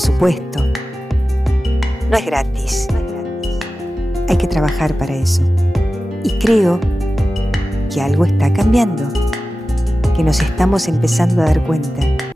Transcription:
Already playing: nylon-string guitar G#3 C4
0.03 sub bass C2, nylon-string guitar C3 G4, kick, cabasa
0.22 nylon-string guitar A#3, cabasa
0.40 nylon-string guitar C4
0.58 sub bass C2, nylon-string guitar A#3, cabasa, claves
0.75 nylon-string guitar C4, finger snap, cabasa
0.93 nylon-string guitar G4, cabasa
1.11 sub bass C2, nylon-string guitar C4, kick
1.29 nylon-string guitar G4, cabasa
1.46 nylon-string guitar C3 G4, kick, cabasa
1.65 sub bass C2, nylon-string guitar A#3, cabasa, claves
1.82 nylon-string guitar C4, finger snap, claves
2.00 sub bass C2, nylon-string guitar A#3, cabasa
2.18 nylon-string guitar C4, cabasa
2.36 sub bass G1, nylon-string guitar G4, cabasa
2.54 nylon-string guitar C4
2.72 nylon-string guitar G4, cabasa
2.89 sub bass F1, nylon-string guitar F2 F4, kick, cabasa
3.07 nylon-string guitar G#3, cabasa
3.25 nylon-string guitar C4
3.43 sub bass F1, nylon-string guitar G#3, cabasa, claves
3.61 nylon-string guitar C4, finger snap, cabasa
3.79 nylon-string guitar F4, cabasa
3.97 sub bass F1, nylon-string guitar C4
4.14 nylon-string guitar F4, cabasa
4.32 nylon-string guitar F2 F4, kick, cabasa
4.50 sub bass F1, nylon-string guitar G#3, cabasa
4.68 nylon-string guitar C4, finger snap
4.86 sub bass F1, nylon-string guitar G#3, cabasa
5.04 nylon-string guitar C4, cabasa
5.22 sub bass F2, nylon-string guitar F4, cabasa
5.39 nylon-string guitar C4
5.57 nylon-string guitar F4, cabasa
5.75 sub bass G1, nylon-string guitar G2 G4, kick, cabasa
5.93 nylon-string guitar A#3, cabasa
6.11 nylon-string guitar D4
6.29 sub bass G1, nylon-string guitar A#3, cabasa, claves
6.47 nylon-string guitar D4, finger snap, cabasa
6.65 nylon-string guitar G4, cabasa
6.82 sub bass G1, nylon-string guitar D4, kick
7.00 nylon-string guitar G4, cabasa
7.18 nylon-string guitar G2 G4, kick, cabasa
7.36 sub bass G1, nylon-string guitar A#3, cabasa, claves
7.54 nylon-string guitar D4, finger snap, kick, claves
7.72 sub bass G1, nylon-string guitar A#3, cabasa
7.90 nylon-string guitar D4, cabasa
8.08 sub bass G2, nylon-string guitar G4, cabasa
8.25 nylon-string guitar D4
8.43 nylon-string guitar G4, cabasa
8.61 sub bass A#1, nylon-string guitar A#2 G#4, kick, open hi-hat, cabasa
8.79 nylon-string guitar G#3
8.97 nylon-string guitar C4, open hi-hat, cabasa
9.04 cabasa
9.09 cabasa
9.14 sub bass A#1, nylon-string guitar G#4, open hi-hat, cabasa, claves
9.22 cabasa
9.27 cabasa
9.33 nylon-string guitar C4, finger snap, open hi-hat, cabasa
9.51 nylon-string guitar G#3
9.68 sub bass A#1, nylon-string guitar C4, open hi-hat, cabasa
9.78 open hi-hat
9.86 nylon-string guitar G#3, open hi-hat, cabasa
10.04 nylon-string guitar A#2 G#4, kick, open hi-hat, cabasa
10.22 sub bass A#1, nylon-string guitar G#3
10.39 nylon-string guitar C4, finger snap, open hi-hat, cabasa
10.57 sub bass A#1, nylon-string guitar G#4, open hi-hat, cabasa
10.75 nylon-string guitar C4, open hi-hat, cabasa
10.93 sub bass A#2, nylon-string guitar G#3
11.11 nylon-string guitar C4, open hi-hat, cabasa, claves
11.29 nylon-string guitar G#3, open hi-hat, cabasa
11.47 sub bass C2, nylon-string guitar C3 G4, kick, open hi-hat, cabasa
11.65 nylon-string guitar A#3
11.83 nylon-string guitar C4, open hi-hat, cabasa
12.00 sub bass C2, nylon-string guitar G4, open hi-hat, cabasa, claves
12.19 nylon-string guitar C4, finger snap, open hi-hat, cabasa

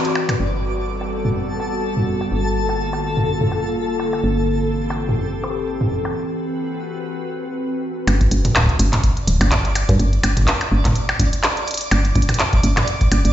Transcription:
Already playing: ambient pad E3 C4 F#4 B4, synth texture D5
0.05 closed hi-hat
0.15 percussion blips
0.29 closed hi-hat, mid tom, percussion blips
0.40 fm bass G1, ambient pad G3 B3 F#4 A4, synth texture A4, closed hi-hat
0.63 closed hi-hat
0.77 closed hi-hat
0.88 closed hi-hat
1.01 closed hi-hat, percussion blips
1.11 closed hi-hat
1.25 mid tom
1.35 closed hi-hat
1.60 percussion blips
1.83 closed hi-hat
1.97 mid tom
2.08 open hi-hat
2.14 closed hi-hat
2.21 percussion blips
2.31 fm bass G1, ambient pad D3 A#3 F4 A4, closed hi-hat
2.56 closed hi-hat
2.69 percussion blips
2.93 percussion blips
2.97 closed hi-hat
2.99 closed hi-hat
3.02 closed hi-hat, open hi-hat
3.17 mid tom
3.41 mid tom
3.52 percussion blips
3.84 closed hi-hat
3.89 closed hi-hat
3.92 closed hi-hat
4.00 closed hi-hat, percussion blips
4.13 closed hi-hat, percussion blips
4.24 fm bass G1, ambient pad E3 C4 G4, closed hi-hat
4.48 closed hi-hat
4.61 closed hi-hat
4.72 closed hi-hat
4.85 closed hi-hat
4.90 percussion blips
4.96 closed hi-hat
5.09 closed hi-hat, mid tom
5.19 closed hi-hat
5.44 closed hi-hat, percussion blips
5.57 closed hi-hat
5.67 closed hi-hat
5.81 closed hi-hat, mid tom
5.92 open hi-hat
6.05 closed hi-hat, percussion blips
6.15 ambient pad C4 F#4 B4
8.07 fm bass G1, synth texture D5, closed hi-hat, percussion blips
8.21 kick, closed hi-hat
8.31 fm bass G1, closed hi-hat
8.45 closed hi-hat, mid tom
8.56 kick, clap, closed hi-hat, percussion blips
8.58 kick
8.61 kick
8.64 kick
8.66 kick, closed hi-hat
8.79 fm bass G1, closed hi-hat
8.93 clap, closed hi-hat, mid tom
9.04 kick, closed hi-hat
9.17 closed hi-hat
9.27 fm bass D1, closed hi-hat
9.41 fm bass G1, closed hi-hat, percussion blips
9.52 kick, clap, closed hi-hat
9.65 closed hi-hat
9.75 closed hi-hat, percussion blips
9.89 fm bass G2, kick, closed hi-hat
10.00 fm bass G1, closed hi-hat
10.13 closed hi-hat
10.23 fm bass G1, closed hi-hat, percussion blips
10.37 kick, closed hi-hat, mid tom
10.39 kick
10.41 kick
10.43 kick
10.45 kick, clap, closed hi-hat
10.61 closed hi-hat, percussion blips
10.72 fm bass G1
10.85 kick, clap, closed hi-hat, mid tom
10.88 mid tom
10.90 mid tom
10.93 closed hi-hat, mid tom
11.09 closed hi-hat, percussion blips
11.20 fm bass G1, kick, closed hi-hat
11.33 closed hi-hat
11.43 clap, closed hi-hat, percussion blips
11.57 closed hi-hat
11.68 closed hi-hat
11.71 closed hi-hat
11.74 closed hi-hat
11.78 closed hi-hat
11.81 closed hi-hat
11.91 fm bass G1, closed hi-hat, percussion blips
12.05 closed hi-hat
12.16 fm bass G1, kick, closed hi-hat
12.22 closed hi-hat
12.29 closed hi-hat, mid tom, percussion blips
12.34 closed hi-hat
12.39 clap, closed hi-hat
12.53 kick, closed hi-hat
12.63 fm bass G1, closed hi-hat
12.77 clap, closed hi-hat, mid tom, percussion blips
12.88 closed hi-hat
13.01 kick, closed hi-hat
13.12 fm bass G1, closed hi-hat, percussion blips
13.25 fm bass G1, closed hi-hat

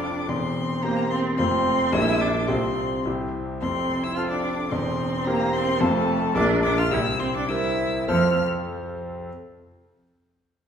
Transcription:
Already playing: grand piano F1 F2 F3 F4 A4, cello D4, violin D6
0.29 grand piano E1 E2, cello C4, violin C6
0.83 cello A#3, grand piano A#3 G4 C5, violin A#5
1.10 cello C4, violin C6
1.37 grand piano F1 F2 A3 F4 C5, cello C4, violin C6
1.92 grand piano A#1 A#2 G3 D4 A#4, cello E4, violin E6
2.20 cello D4, violin D6
2.48 grand piano C2 C3 C4 F4 A4, cello C4, violin C6
3.05 grand piano C2 C3 C4 E4 G4
3.61 grand piano F1 F2, cello C4, violin C6
4.03 cello E4, violin E6
4.16 grand piano C4 F4 A4, cello F4, violin F6
4.30 cello D4, violin D6
4.71 grand piano E1 E2, cello C4, violin C6
5.25 cello A#3, grand piano C4 G4 A#4, violin A#5
5.53 cello C4, violin C6
5.80 grand piano F1 F2 C4 F4 A4, cello A3, violin A5
6.35 grand piano A#1 A#2 A#3 F4 A#4, cello D4, violin D6
6.63 cello D4, violin D6
6.78 cello F4, violin F6
6.91 grand piano C2 C3, cello E4, violin E6
7.19 cello C4, violin C6
7.34 cello D4, violin D6
7.48 grand piano G3 C4 A#4, cello E4, violin E6
8.08 grand piano F2 F3 C4 A4 C5, cello F3, violin F6

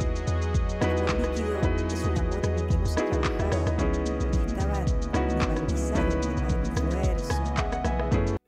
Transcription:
Already playing: log drum bass D#2, analog synth pad F#3 F#4 G#4 D#5, grand piano B3 D#4 E4 F#4 G#4
0.00 kick, shaker
0.16 shaker
0.27 log drum bass E2, shaker
0.42 shaker
0.54 kick, shaker
0.69 shaker
0.81 log drum bass E2, grand piano B3 D#4 E4 F#4 B4, cross-stick, shaker
0.97 shaker
1.08 log drum bass C#2, kick, clap, shaker
1.23 cross-stick, shaker
1.35 log drum bass D#2, shaker
1.61 log drum bass E2, grand piano B3 D#4 E4 F#4 B4, kick, shaker
1.78 shaker
1.90 shaker
2.04 log drum bass D#2, shaker
2.16 kick, shaker
2.32 shaker
2.44 log drum bass E2, cross-stick, shaker
2.58 shaker
2.71 log drum bass E2, kick, shaker
2.85 log drum bass D#2, shaker
2.97 grand piano B3 D#4 E4 F#4 G#4, cross-stick, shaker
3.13 log drum bass C#2, shaker
3.25 kick, clap, shaker
3.39 log drum bass D#2, grand piano G#4 E5, cross-stick, shaker
3.52 log drum bass E2, grand piano E4 C#5, cross-stick, open hi-hat, shaker
3.66 log drum bass D#2, grand piano D#4 B4, cross-stick, shaker
3.78 log drum bass C#2, analog synth pad C#3 E3 B3, grand piano B3 C#4 D#4 E4 G#4, kick, low conga, shaker
3.94 shaker
4.06 high conga, shaker
4.21 log drum bass B1, shaker
4.33 kick, low conga, shaker
4.48 high conga, shaker
4.60 log drum bass C#2, shaker
4.75 shaker
4.87 kick, shaker
5.02 high conga, shaker
5.13 log drum bass C#2, grand piano B3 C#4 D#4 E4 F#4, cross-stick, shaker
5.29 high conga, shaker
5.41 log drum bass G#1, kick, clap, shaker
5.56 cross-stick, shaker
5.68 log drum bass C#2, high conga, low conga, shaker
5.95 log drum bass C#2, grand piano B3 C#4 D#4 E4 B4, kick, low conga, shaker
6.10 shaker
6.22 high conga, shaker
6.37 log drum bass B1, shaker
6.49 kick, low conga, shaker
6.64 high conga, shaker
6.76 log drum bass C#2, cross-stick, shaker
6.91 shaker
7.03 kick, shaker
7.18 high conga, shaker
7.30 log drum bass C#2, grand piano G#5, cross-stick, shaker
7.45 high conga, shaker
7.57 grand piano G#4 E5 F#5, kick, clap, shaker
7.72 grand piano F#5, cross-stick, shaker
7.84 log drum bass B1, grand piano B4 E5 G#5, cross-stick, high conga, low conga, shaker
7.99 grand piano G#4 E5, cross-stick
8.11 log drum bass F#2, analog synth pad F#3 A3 E4 G#4 B4, grand piano A3 B3 C#4 E4 G#4, kick, low conga, shaker
8.27 shaker

